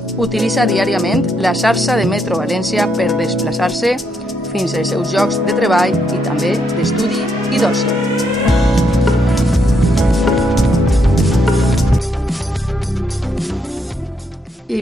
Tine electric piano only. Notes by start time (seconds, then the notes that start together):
0.36 A3 C#4 E4 B4
0.64 A3 C#4
0.69 E4 B4
2.76 A3 C#4 E4 B4
3.05 A3 C#4 E4 B4
5.16 G#3 C#4 E4 B4
5.45 G#3 C#4
5.50 E4 B4
7.56 G#3 C#4 E4 B4
7.86 G#3 C#4 E4
7.90 B4
8.45 A3 C#4
8.50 E4 B4
9.97 A3 C#4 E4 B4
10.25 A3 C#4
10.30 E4 B4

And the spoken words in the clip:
utilitza diàriament la xarxa de metro València per desplaçar-se fins als seus jocs de treball i també d'estudi i d'oci. I